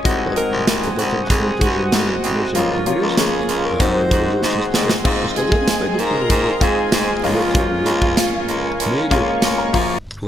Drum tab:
CC |----------------|----------------|x---------------|----------------|
HH |x-x-xxx-x-x-x-x-|x-x-x-x-x-x-----|--x-x-x-x-x-x-o-|x-x-x-x-x-x-x-o-|
TB |----------------|----------------|----x-------x---|----x-------x---|
SD |----o-------o---|----o-------o-oo|----o-------o---|----o-------o---|
BD |o-------o-o-----|--------o-o-----|o--o----o-o-----|o--o------o---o-|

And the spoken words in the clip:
по, по простому телефону тоже не, не очень доберешься, а Равин был уже очень старый. Он сказал, завтра я пойду к нему в эту, в эту, в эту мерию, в